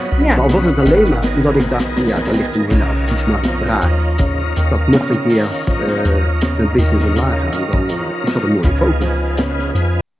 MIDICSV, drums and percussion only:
0, 0, Header, 1, 2, 480
1, 0, Start_track
1, 0, Tempo, 740741
1, 1753, Time_signature, 4, 2, 24, 8
1, 6486, End_track
2, 0, Start_track
2, 0, Title_t, "Drums"
2, 200, Note_on_c, 9, 82, 69
2, 265, Note_off_c, 9, 82, 0
2, 319, Note_on_c, 9, 42, 93
2, 319, Note_on_c, 9, 82, 55
2, 322, Note_on_c, 9, 38, 121
2, 384, Note_off_c, 9, 42, 0
2, 384, Note_off_c, 9, 82, 0
2, 387, Note_off_c, 9, 38, 0
2, 441, Note_on_c, 9, 82, 40
2, 506, Note_off_c, 9, 82, 0
2, 556, Note_on_c, 9, 42, 81
2, 563, Note_on_c, 9, 38, 85
2, 621, Note_off_c, 9, 42, 0
2, 628, Note_off_c, 9, 38, 0
2, 686, Note_on_c, 9, 82, 68
2, 687, Note_on_c, 9, 38, 31
2, 750, Note_off_c, 9, 82, 0
2, 752, Note_off_c, 9, 38, 0
2, 792, Note_on_c, 9, 82, 57
2, 796, Note_on_c, 9, 42, 78
2, 803, Note_on_c, 9, 38, 100
2, 857, Note_off_c, 9, 82, 0
2, 861, Note_off_c, 9, 42, 0
2, 868, Note_off_c, 9, 38, 0
2, 923, Note_on_c, 9, 82, 36
2, 988, Note_off_c, 9, 82, 0
2, 1034, Note_on_c, 9, 38, 111
2, 1035, Note_on_c, 9, 42, 71
2, 1099, Note_off_c, 9, 38, 0
2, 1100, Note_off_c, 9, 42, 0
2, 1159, Note_on_c, 9, 82, 72
2, 1164, Note_on_c, 9, 42, 83
2, 1167, Note_on_c, 9, 38, 110
2, 1224, Note_off_c, 9, 82, 0
2, 1229, Note_off_c, 9, 42, 0
2, 1231, Note_off_c, 9, 38, 0
2, 1272, Note_on_c, 9, 82, 57
2, 1274, Note_on_c, 9, 42, 67
2, 1277, Note_on_c, 9, 38, 79
2, 1337, Note_off_c, 9, 82, 0
2, 1338, Note_off_c, 9, 42, 0
2, 1340, Note_on_c, 9, 42, 65
2, 1341, Note_off_c, 9, 38, 0
2, 1344, Note_on_c, 9, 38, 87
2, 1397, Note_on_c, 9, 82, 43
2, 1399, Note_off_c, 9, 42, 0
2, 1399, Note_on_c, 9, 42, 70
2, 1406, Note_off_c, 9, 38, 0
2, 1406, Note_on_c, 9, 38, 82
2, 1457, Note_off_c, 9, 42, 0
2, 1457, Note_on_c, 9, 42, 61
2, 1461, Note_off_c, 9, 82, 0
2, 1470, Note_off_c, 9, 38, 0
2, 1470, Note_on_c, 9, 38, 85
2, 1514, Note_off_c, 9, 42, 0
2, 1514, Note_on_c, 9, 42, 61
2, 1518, Note_off_c, 9, 38, 0
2, 1518, Note_on_c, 9, 38, 116
2, 1579, Note_off_c, 9, 42, 0
2, 1583, Note_off_c, 9, 38, 0
2, 1642, Note_on_c, 9, 82, 68
2, 1707, Note_off_c, 9, 82, 0
2, 1749, Note_on_c, 9, 49, 87
2, 1756, Note_on_c, 9, 36, 108
2, 1756, Note_on_c, 9, 42, 85
2, 1814, Note_off_c, 9, 49, 0
2, 1821, Note_off_c, 9, 36, 0
2, 1821, Note_off_c, 9, 42, 0
2, 1993, Note_on_c, 9, 42, 72
2, 2058, Note_off_c, 9, 42, 0
2, 2226, Note_on_c, 9, 42, 84
2, 2235, Note_on_c, 9, 38, 107
2, 2291, Note_off_c, 9, 42, 0
2, 2300, Note_off_c, 9, 38, 0
2, 2368, Note_on_c, 9, 38, 41
2, 2433, Note_off_c, 9, 38, 0
2, 2471, Note_on_c, 9, 42, 68
2, 2536, Note_off_c, 9, 42, 0
2, 2710, Note_on_c, 9, 42, 84
2, 2718, Note_on_c, 9, 36, 112
2, 2775, Note_off_c, 9, 42, 0
2, 2783, Note_off_c, 9, 36, 0
2, 2956, Note_on_c, 9, 42, 76
2, 3021, Note_off_c, 9, 42, 0
2, 3194, Note_on_c, 9, 42, 83
2, 3202, Note_on_c, 9, 38, 113
2, 3259, Note_off_c, 9, 42, 0
2, 3266, Note_off_c, 9, 38, 0
2, 3322, Note_on_c, 9, 42, 43
2, 3387, Note_off_c, 9, 42, 0
2, 3432, Note_on_c, 9, 46, 75
2, 3497, Note_off_c, 9, 46, 0
2, 3676, Note_on_c, 9, 36, 101
2, 3676, Note_on_c, 9, 42, 85
2, 3741, Note_off_c, 9, 36, 0
2, 3741, Note_off_c, 9, 42, 0
2, 3807, Note_on_c, 9, 38, 47
2, 3872, Note_off_c, 9, 38, 0
2, 3920, Note_on_c, 9, 42, 71
2, 3985, Note_off_c, 9, 42, 0
2, 4155, Note_on_c, 9, 42, 95
2, 4163, Note_on_c, 9, 38, 118
2, 4220, Note_off_c, 9, 42, 0
2, 4228, Note_off_c, 9, 38, 0
2, 4395, Note_on_c, 9, 42, 63
2, 4460, Note_off_c, 9, 42, 0
2, 4535, Note_on_c, 9, 38, 42
2, 4600, Note_off_c, 9, 38, 0
2, 4640, Note_on_c, 9, 42, 91
2, 4705, Note_off_c, 9, 42, 0
2, 4875, Note_on_c, 9, 42, 69
2, 4940, Note_off_c, 9, 42, 0
2, 5009, Note_on_c, 9, 36, 104
2, 5074, Note_off_c, 9, 36, 0
2, 5112, Note_on_c, 9, 42, 79
2, 5177, Note_off_c, 9, 42, 0
2, 5358, Note_on_c, 9, 42, 65
2, 5363, Note_on_c, 9, 38, 112
2, 5423, Note_off_c, 9, 42, 0
2, 5427, Note_off_c, 9, 38, 0
2, 5592, Note_on_c, 9, 42, 90
2, 5598, Note_on_c, 9, 36, 111
2, 5657, Note_off_c, 9, 42, 0
2, 5663, Note_off_c, 9, 36, 0
2, 5837, Note_on_c, 9, 42, 71
2, 5902, Note_off_c, 9, 42, 0
2, 6074, Note_on_c, 9, 42, 84
2, 6083, Note_on_c, 9, 38, 107
2, 6139, Note_off_c, 9, 42, 0
2, 6148, Note_off_c, 9, 38, 0
2, 6212, Note_on_c, 9, 38, 36
2, 6276, Note_off_c, 9, 38, 0
2, 6319, Note_on_c, 9, 42, 64
2, 6383, Note_off_c, 9, 42, 0
2, 6486, End_track
0, 0, End_of_file